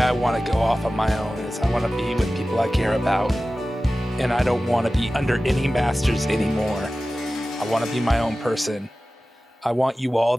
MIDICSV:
0, 0, Header, 1, 7, 480
1, 0, Start_track
1, 0, Key_signature, 2, "major"
1, 0, Tempo, 549954
1, 1430, Time_signature, 4, 2, 24, 8
1, 9006, End_track
2, 0, Start_track
2, 0, Title_t, "Clean electric guitar"
2, 0, Program_c, 0, 27
2, 0, Note_on_c, 0, 78, 92
2, 216, Note_off_c, 0, 78, 0
2, 220, Note_on_c, 0, 79, 89
2, 1151, Note_off_c, 0, 79, 0
2, 1676, Note_on_c, 0, 71, 86
2, 1897, Note_off_c, 0, 71, 0
2, 1917, Note_on_c, 0, 69, 89
2, 2138, Note_off_c, 0, 69, 0
2, 2157, Note_on_c, 0, 71, 86
2, 2490, Note_off_c, 0, 71, 0
2, 2520, Note_on_c, 0, 74, 100
2, 2633, Note_off_c, 0, 74, 0
2, 2637, Note_on_c, 0, 71, 92
2, 2859, Note_off_c, 0, 71, 0
2, 2869, Note_on_c, 0, 76, 101
2, 3111, Note_off_c, 0, 76, 0
2, 3115, Note_on_c, 0, 74, 98
2, 5001, Note_off_c, 0, 74, 0
2, 5282, Note_on_c, 0, 74, 88
2, 7136, Note_off_c, 0, 74, 0
2, 9006, End_track
3, 0, Start_track
3, 0, Title_t, "Accordion"
3, 0, Program_c, 1, 21
3, 0, Note_on_c, 1, 67, 76
3, 0, Note_on_c, 1, 74, 73
3, 0, Note_on_c, 1, 81, 63
3, 0, Note_on_c, 1, 86, 82
3, 1395, Note_off_c, 1, 67, 0
3, 1395, Note_off_c, 1, 74, 0
3, 1432, Note_on_c, 1, 78, 73
3, 1437, Note_on_c, 1, 71, 82
3, 5240, Note_off_c, 1, 86, 0
3, 5242, Note_off_c, 1, 78, 0
3, 5244, Note_off_c, 1, 71, 0
3, 5244, Note_off_c, 1, 81, 0
3, 5282, Note_on_c, 1, 66, 62
3, 5286, Note_on_c, 1, 62, 74
3, 5287, Note_on_c, 1, 69, 73
3, 5291, Note_on_c, 1, 78, 78
3, 7135, Note_off_c, 1, 66, 0
3, 7138, Note_off_c, 1, 62, 0
3, 7138, Note_off_c, 1, 69, 0
3, 7140, Note_off_c, 1, 78, 0
3, 9006, End_track
4, 0, Start_track
4, 0, Title_t, "Steel-string acoustic guitar"
4, 0, Program_c, 2, 25
4, 0, Note_on_c, 2, 55, 61
4, 0, Note_on_c, 2, 62, 59
4, 0, Note_on_c, 2, 67, 65
4, 0, Note_on_c, 2, 69, 60
4, 212, Note_off_c, 2, 69, 0
4, 220, Note_off_c, 2, 67, 0
4, 221, Note_off_c, 2, 55, 0
4, 223, Note_on_c, 2, 69, 52
4, 226, Note_off_c, 2, 62, 0
4, 231, Note_on_c, 2, 67, 46
4, 237, Note_on_c, 2, 62, 45
4, 245, Note_on_c, 2, 55, 46
4, 450, Note_off_c, 2, 55, 0
4, 456, Note_off_c, 2, 62, 0
4, 460, Note_on_c, 2, 55, 59
4, 464, Note_off_c, 2, 67, 0
4, 465, Note_off_c, 2, 69, 0
4, 466, Note_on_c, 2, 62, 67
4, 474, Note_on_c, 2, 67, 80
4, 480, Note_on_c, 2, 69, 69
4, 928, Note_off_c, 2, 55, 0
4, 938, Note_on_c, 2, 55, 68
4, 944, Note_off_c, 2, 67, 0
4, 945, Note_off_c, 2, 62, 0
4, 948, Note_on_c, 2, 62, 76
4, 954, Note_off_c, 2, 69, 0
4, 955, Note_on_c, 2, 67, 66
4, 958, Note_on_c, 2, 69, 80
4, 1179, Note_off_c, 2, 69, 0
4, 1184, Note_off_c, 2, 55, 0
4, 1187, Note_off_c, 2, 67, 0
4, 1189, Note_off_c, 2, 62, 0
4, 1189, Note_on_c, 2, 69, 63
4, 1197, Note_on_c, 2, 67, 53
4, 1208, Note_on_c, 2, 62, 51
4, 1209, Note_on_c, 2, 55, 55
4, 1427, Note_off_c, 2, 62, 0
4, 1429, Note_off_c, 2, 55, 0
4, 1430, Note_off_c, 2, 69, 0
4, 1432, Note_on_c, 2, 59, 73
4, 1434, Note_off_c, 2, 67, 0
4, 1438, Note_on_c, 2, 62, 84
4, 1444, Note_on_c, 2, 66, 93
4, 1448, Note_on_c, 2, 69, 83
4, 1901, Note_off_c, 2, 59, 0
4, 1912, Note_on_c, 2, 59, 59
4, 1916, Note_off_c, 2, 62, 0
4, 1919, Note_on_c, 2, 62, 61
4, 1922, Note_off_c, 2, 66, 0
4, 1925, Note_on_c, 2, 66, 67
4, 1933, Note_off_c, 2, 69, 0
4, 1937, Note_on_c, 2, 69, 71
4, 2152, Note_off_c, 2, 59, 0
4, 2155, Note_off_c, 2, 69, 0
4, 2156, Note_off_c, 2, 62, 0
4, 2159, Note_off_c, 2, 66, 0
4, 2165, Note_on_c, 2, 69, 55
4, 2180, Note_on_c, 2, 66, 46
4, 2186, Note_on_c, 2, 62, 37
4, 2395, Note_off_c, 2, 62, 0
4, 2399, Note_off_c, 2, 69, 0
4, 2399, Note_on_c, 2, 59, 64
4, 2403, Note_off_c, 2, 66, 0
4, 2406, Note_on_c, 2, 62, 63
4, 2414, Note_on_c, 2, 66, 65
4, 2422, Note_on_c, 2, 69, 70
4, 2872, Note_off_c, 2, 59, 0
4, 2883, Note_on_c, 2, 59, 64
4, 2891, Note_off_c, 2, 62, 0
4, 2893, Note_off_c, 2, 66, 0
4, 2894, Note_on_c, 2, 62, 62
4, 2896, Note_on_c, 2, 66, 68
4, 2902, Note_off_c, 2, 69, 0
4, 2906, Note_on_c, 2, 69, 67
4, 3119, Note_off_c, 2, 59, 0
4, 3119, Note_off_c, 2, 69, 0
4, 3124, Note_off_c, 2, 62, 0
4, 3125, Note_off_c, 2, 66, 0
4, 3129, Note_on_c, 2, 69, 55
4, 3140, Note_on_c, 2, 66, 55
4, 3150, Note_on_c, 2, 62, 49
4, 3354, Note_off_c, 2, 62, 0
4, 3359, Note_off_c, 2, 66, 0
4, 3360, Note_on_c, 2, 59, 74
4, 3362, Note_off_c, 2, 69, 0
4, 3365, Note_on_c, 2, 62, 78
4, 3370, Note_on_c, 2, 66, 72
4, 3376, Note_on_c, 2, 69, 74
4, 3822, Note_off_c, 2, 59, 0
4, 3831, Note_off_c, 2, 62, 0
4, 3832, Note_on_c, 2, 59, 70
4, 3840, Note_off_c, 2, 66, 0
4, 3842, Note_on_c, 2, 62, 68
4, 3846, Note_off_c, 2, 69, 0
4, 3851, Note_on_c, 2, 66, 69
4, 3856, Note_on_c, 2, 69, 70
4, 4059, Note_off_c, 2, 69, 0
4, 4069, Note_on_c, 2, 69, 57
4, 4073, Note_off_c, 2, 66, 0
4, 4074, Note_off_c, 2, 59, 0
4, 4079, Note_off_c, 2, 62, 0
4, 4084, Note_on_c, 2, 66, 54
4, 4093, Note_on_c, 2, 62, 42
4, 4306, Note_off_c, 2, 62, 0
4, 4310, Note_on_c, 2, 59, 67
4, 4313, Note_off_c, 2, 69, 0
4, 4316, Note_off_c, 2, 66, 0
4, 4316, Note_on_c, 2, 62, 73
4, 4327, Note_on_c, 2, 66, 78
4, 4330, Note_on_c, 2, 69, 68
4, 4770, Note_off_c, 2, 59, 0
4, 4780, Note_on_c, 2, 59, 69
4, 4781, Note_off_c, 2, 62, 0
4, 4786, Note_off_c, 2, 66, 0
4, 4792, Note_on_c, 2, 62, 71
4, 4795, Note_off_c, 2, 69, 0
4, 4797, Note_on_c, 2, 66, 67
4, 4805, Note_on_c, 2, 69, 75
4, 5025, Note_off_c, 2, 69, 0
4, 5028, Note_off_c, 2, 59, 0
4, 5034, Note_off_c, 2, 62, 0
4, 5035, Note_on_c, 2, 69, 66
4, 5036, Note_off_c, 2, 66, 0
4, 5047, Note_on_c, 2, 66, 55
4, 5055, Note_on_c, 2, 62, 50
4, 5249, Note_on_c, 2, 50, 69
4, 5275, Note_off_c, 2, 69, 0
4, 5281, Note_off_c, 2, 66, 0
4, 5282, Note_on_c, 2, 57, 68
4, 5285, Note_off_c, 2, 62, 0
4, 5309, Note_on_c, 2, 62, 78
4, 5327, Note_on_c, 2, 66, 80
4, 5356, Note_on_c, 2, 69, 81
4, 7644, Note_off_c, 2, 50, 0
4, 7644, Note_off_c, 2, 57, 0
4, 7644, Note_off_c, 2, 62, 0
4, 7644, Note_off_c, 2, 66, 0
4, 7644, Note_off_c, 2, 69, 0
4, 9006, End_track
5, 0, Start_track
5, 0, Title_t, "Overdriven electric guitar"
5, 0, Program_c, 3, 29
5, 0, Note_on_c, 3, 45, 90
5, 0, Note_on_c, 3, 50, 102
5, 0, Note_on_c, 3, 55, 93
5, 0, Note_on_c, 3, 62, 100
5, 0, Note_on_c, 3, 67, 106
5, 1411, Note_off_c, 3, 45, 0
5, 1417, Note_off_c, 3, 50, 0
5, 1419, Note_on_c, 3, 47, 94
5, 1420, Note_off_c, 3, 55, 0
5, 1428, Note_off_c, 3, 67, 0
5, 1429, Note_on_c, 3, 54, 91
5, 1436, Note_on_c, 3, 59, 91
5, 1444, Note_off_c, 3, 62, 0
5, 1447, Note_on_c, 3, 62, 107
5, 1455, Note_on_c, 3, 66, 107
5, 3335, Note_off_c, 3, 47, 0
5, 3344, Note_off_c, 3, 59, 0
5, 3357, Note_on_c, 3, 47, 88
5, 3362, Note_off_c, 3, 54, 0
5, 3365, Note_on_c, 3, 54, 92
5, 3373, Note_on_c, 3, 59, 93
5, 3379, Note_off_c, 3, 62, 0
5, 3382, Note_off_c, 3, 66, 0
5, 3382, Note_on_c, 3, 62, 105
5, 3385, Note_on_c, 3, 66, 112
5, 5261, Note_off_c, 3, 54, 0
5, 5262, Note_off_c, 3, 47, 0
5, 5264, Note_on_c, 3, 50, 92
5, 5268, Note_off_c, 3, 62, 0
5, 5270, Note_off_c, 3, 59, 0
5, 5276, Note_off_c, 3, 66, 0
5, 5279, Note_on_c, 3, 62, 95
5, 5287, Note_on_c, 3, 66, 109
5, 5299, Note_on_c, 3, 69, 96
5, 7615, Note_off_c, 3, 50, 0
5, 7615, Note_off_c, 3, 62, 0
5, 7615, Note_off_c, 3, 66, 0
5, 7615, Note_off_c, 3, 69, 0
5, 9006, End_track
6, 0, Start_track
6, 0, Title_t, "Fingered electric bass"
6, 0, Program_c, 4, 33
6, 0, Note_on_c, 4, 33, 91
6, 390, Note_off_c, 4, 33, 0
6, 463, Note_on_c, 4, 33, 96
6, 1283, Note_off_c, 4, 33, 0
6, 1428, Note_on_c, 4, 35, 94
6, 1838, Note_off_c, 4, 35, 0
6, 1910, Note_on_c, 4, 42, 93
6, 2319, Note_off_c, 4, 42, 0
6, 2397, Note_on_c, 4, 35, 89
6, 3212, Note_off_c, 4, 35, 0
6, 3355, Note_on_c, 4, 35, 88
6, 3763, Note_off_c, 4, 35, 0
6, 3836, Note_on_c, 4, 42, 97
6, 4243, Note_off_c, 4, 42, 0
6, 4316, Note_on_c, 4, 35, 87
6, 4520, Note_off_c, 4, 35, 0
6, 4561, Note_on_c, 4, 33, 97
6, 4774, Note_off_c, 4, 33, 0
6, 4796, Note_on_c, 4, 35, 84
6, 5012, Note_off_c, 4, 35, 0
6, 5039, Note_on_c, 4, 37, 84
6, 5253, Note_off_c, 4, 37, 0
6, 5277, Note_on_c, 4, 38, 98
6, 7133, Note_off_c, 4, 38, 0
6, 9006, End_track
7, 0, Start_track
7, 0, Title_t, "Drums"
7, 223, Note_on_c, 9, 46, 63
7, 311, Note_off_c, 9, 46, 0
7, 461, Note_on_c, 9, 46, 90
7, 462, Note_on_c, 9, 36, 121
7, 549, Note_off_c, 9, 46, 0
7, 550, Note_off_c, 9, 36, 0
7, 703, Note_on_c, 9, 46, 56
7, 790, Note_off_c, 9, 46, 0
7, 941, Note_on_c, 9, 46, 76
7, 944, Note_on_c, 9, 36, 110
7, 946, Note_on_c, 9, 54, 84
7, 950, Note_on_c, 9, 38, 103
7, 1029, Note_off_c, 9, 46, 0
7, 1032, Note_off_c, 9, 36, 0
7, 1033, Note_off_c, 9, 54, 0
7, 1037, Note_off_c, 9, 38, 0
7, 1183, Note_on_c, 9, 46, 60
7, 1271, Note_off_c, 9, 46, 0
7, 1427, Note_on_c, 9, 46, 74
7, 1428, Note_on_c, 9, 36, 104
7, 1514, Note_off_c, 9, 46, 0
7, 1515, Note_off_c, 9, 36, 0
7, 1559, Note_on_c, 9, 38, 30
7, 1646, Note_off_c, 9, 38, 0
7, 1667, Note_on_c, 9, 46, 60
7, 1754, Note_off_c, 9, 46, 0
7, 1902, Note_on_c, 9, 54, 92
7, 1910, Note_on_c, 9, 46, 76
7, 1911, Note_on_c, 9, 36, 105
7, 1919, Note_on_c, 9, 38, 115
7, 1989, Note_off_c, 9, 54, 0
7, 1997, Note_off_c, 9, 46, 0
7, 1998, Note_off_c, 9, 36, 0
7, 2006, Note_off_c, 9, 38, 0
7, 2153, Note_on_c, 9, 46, 62
7, 2241, Note_off_c, 9, 46, 0
7, 2396, Note_on_c, 9, 36, 124
7, 2396, Note_on_c, 9, 46, 93
7, 2483, Note_off_c, 9, 36, 0
7, 2484, Note_off_c, 9, 46, 0
7, 2636, Note_on_c, 9, 46, 59
7, 2724, Note_off_c, 9, 46, 0
7, 2875, Note_on_c, 9, 54, 91
7, 2876, Note_on_c, 9, 46, 87
7, 2877, Note_on_c, 9, 36, 114
7, 2885, Note_on_c, 9, 38, 118
7, 2962, Note_off_c, 9, 54, 0
7, 2963, Note_off_c, 9, 46, 0
7, 2964, Note_off_c, 9, 36, 0
7, 2972, Note_off_c, 9, 38, 0
7, 3119, Note_on_c, 9, 46, 60
7, 3206, Note_off_c, 9, 46, 0
7, 3353, Note_on_c, 9, 46, 91
7, 3356, Note_on_c, 9, 36, 110
7, 3440, Note_off_c, 9, 46, 0
7, 3443, Note_off_c, 9, 36, 0
7, 3589, Note_on_c, 9, 46, 62
7, 3677, Note_off_c, 9, 46, 0
7, 3833, Note_on_c, 9, 46, 85
7, 3836, Note_on_c, 9, 36, 117
7, 3836, Note_on_c, 9, 54, 92
7, 3842, Note_on_c, 9, 38, 122
7, 3920, Note_off_c, 9, 46, 0
7, 3923, Note_off_c, 9, 36, 0
7, 3923, Note_off_c, 9, 54, 0
7, 3929, Note_off_c, 9, 38, 0
7, 4073, Note_on_c, 9, 46, 66
7, 4160, Note_off_c, 9, 46, 0
7, 4311, Note_on_c, 9, 46, 91
7, 4315, Note_on_c, 9, 36, 124
7, 4398, Note_off_c, 9, 46, 0
7, 4403, Note_off_c, 9, 36, 0
7, 4552, Note_on_c, 9, 46, 55
7, 4639, Note_off_c, 9, 46, 0
7, 4795, Note_on_c, 9, 46, 76
7, 4795, Note_on_c, 9, 54, 105
7, 4797, Note_on_c, 9, 36, 113
7, 4804, Note_on_c, 9, 38, 113
7, 4882, Note_off_c, 9, 46, 0
7, 4882, Note_off_c, 9, 54, 0
7, 4884, Note_off_c, 9, 36, 0
7, 4891, Note_off_c, 9, 38, 0
7, 5037, Note_on_c, 9, 46, 56
7, 5125, Note_off_c, 9, 46, 0
7, 5276, Note_on_c, 9, 49, 95
7, 5277, Note_on_c, 9, 36, 109
7, 5279, Note_on_c, 9, 54, 81
7, 5363, Note_off_c, 9, 49, 0
7, 5364, Note_off_c, 9, 36, 0
7, 5366, Note_off_c, 9, 54, 0
7, 5520, Note_on_c, 9, 57, 45
7, 5593, Note_on_c, 9, 51, 46
7, 5607, Note_off_c, 9, 57, 0
7, 5670, Note_on_c, 9, 57, 49
7, 5680, Note_off_c, 9, 51, 0
7, 5747, Note_on_c, 9, 51, 58
7, 5758, Note_off_c, 9, 57, 0
7, 5822, Note_on_c, 9, 57, 58
7, 5834, Note_off_c, 9, 51, 0
7, 5894, Note_on_c, 9, 51, 58
7, 5909, Note_off_c, 9, 57, 0
7, 5968, Note_on_c, 9, 57, 63
7, 5982, Note_off_c, 9, 51, 0
7, 6038, Note_on_c, 9, 51, 64
7, 6055, Note_off_c, 9, 57, 0
7, 6112, Note_on_c, 9, 57, 73
7, 6125, Note_off_c, 9, 51, 0
7, 6187, Note_on_c, 9, 51, 68
7, 6199, Note_off_c, 9, 57, 0
7, 6260, Note_on_c, 9, 57, 80
7, 6274, Note_off_c, 9, 51, 0
7, 6335, Note_on_c, 9, 51, 84
7, 6347, Note_off_c, 9, 57, 0
7, 6409, Note_on_c, 9, 57, 69
7, 6423, Note_off_c, 9, 51, 0
7, 6481, Note_on_c, 9, 51, 80
7, 6497, Note_off_c, 9, 57, 0
7, 6557, Note_on_c, 9, 57, 77
7, 6568, Note_off_c, 9, 51, 0
7, 6631, Note_on_c, 9, 51, 87
7, 6644, Note_off_c, 9, 57, 0
7, 6706, Note_on_c, 9, 57, 91
7, 6718, Note_off_c, 9, 51, 0
7, 6776, Note_on_c, 9, 51, 89
7, 6794, Note_off_c, 9, 57, 0
7, 6848, Note_on_c, 9, 57, 99
7, 6863, Note_off_c, 9, 51, 0
7, 6936, Note_off_c, 9, 57, 0
7, 7073, Note_on_c, 9, 36, 106
7, 7076, Note_on_c, 9, 49, 107
7, 7161, Note_off_c, 9, 36, 0
7, 7163, Note_off_c, 9, 49, 0
7, 9006, End_track
0, 0, End_of_file